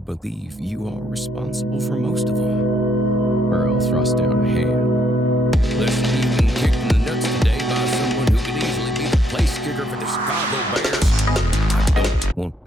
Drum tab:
CC |----------------|----------------|----------------|----------------|
RD |----------------|----------------|----------------|----------------|
HH |----------------|----------------|----------------|----------------|
SD |----------------|----------------|----------------|----------------|
BD |----------------|----------------|----------------|----------------|

CC |----------------|----------------|----------------|----------------|
RD |x-x-xxxxx-x-x-x-|x-x-x-x-x-x-x-x-|x-x-xx--x-x-xx-x|----------------|
HH |----------------|----------------|----------------|----------------|
SD |-o--o-o--o-oo---|----oo---ooooo--|-o--o----ooo-oo-|-------------ooo|
BD |o---------o--o--|o-----o---------|o---------o--o--|----------------|

CC |x---------------|
RD |x-x-xxxxx-x-x-x-|
HH |x-x-x-x-x-x-x-x-|
SD |-o--o-o--o-oo---|
BD |o---------o--o--|